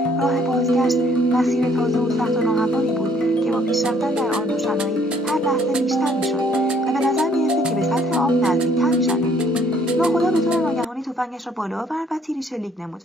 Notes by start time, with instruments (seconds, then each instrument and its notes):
Already playing: kalimba F5
0.05 kalimba E3
0.21 kalimba E3 B4
0.36 kalimba F4
0.53 kalimba B3
0.68 kalimba B3 B4
0.84 kalimba E4 F4 B4
1.00 kalimba B4
1.15 kalimba B3
1.31 kalimba B3 C4
1.47 kalimba G4
1.63 kalimba E3 G4
1.78 kalimba F4 A4
1.94 kalimba A3
2.10 kalimba A3 E5
2.26 kalimba B4
2.41 kalimba E4
2.57 kalimba E4 E5
2.73 kalimba A3 B4 E5
2.89 kalimba E5
3.05 kalimba E4
3.21 kalimba E4
3.37 kalimba C5
3.53 kalimba A3 C5
3.68 kalimba B4 D5
3.84 kalimba G3, maracas
4.01 kalimba G3 D5
4.16 kalimba A4, maracas
4.32 kalimba D4, maracas
4.49 kalimba D4 D5
4.64 kalimba G3 A4 D5
4.80 kalimba D5, maracas
4.96 kalimba D4
5.11 kalimba D4 E5, maracas
5.27 kalimba B4, maracas
5.43 kalimba G3 B4
5.59 kalimba A4 C5, maracas
5.74 kalimba C4, maracas
5.91 kalimba C4 G5
6.06 kalimba D5, maracas
6.22 kalimba G4, maracas
6.39 kalimba G4 G5
6.53 kalimba C4 D5 G5, maracas
6.70 kalimba G5, maracas
6.87 kalimba G4
7.01 kalimba G4, maracas
7.17 kalimba E5, maracas
7.33 kalimba C4 E5
7.49 kalimba D5 F5, maracas
7.65 kalimba E3, maracas
7.81 kalimba E3 B4
7.97 kalimba F4, maracas
8.12 kalimba B3, maracas
8.29 kalimba B3 B4
8.44 kalimba E4 F4 B4, maracas
8.60 kalimba B4, maracas
8.77 kalimba B3
8.91 kalimba B3 C4, maracas
9.07 kalimba G4, maracas
9.23 kalimba E3 G4
9.39 kalimba F4 A4, maracas
9.55 kalimba A3, maracas
9.72 kalimba A3 E5
9.87 kalimba B4, maracas
10.03 kalimba E4, maracas
10.20 kalimba E4 E5
10.35 kalimba A3 B4 E5, maracas
10.51 kalimba E5, maracas
10.68 kalimba E4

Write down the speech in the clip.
راه بازگشت مسیر تازه و سخت و ناهمواری بود که با پیشرفتن در آن روشنایی هر لحظه بیشتر می‌شد و به نظر می رسید که به سطح آب نزدیکتر می‌شویم. ناخدا به طور ناگهانی تفنگش را بالا آورد و تیری شلیک نمود.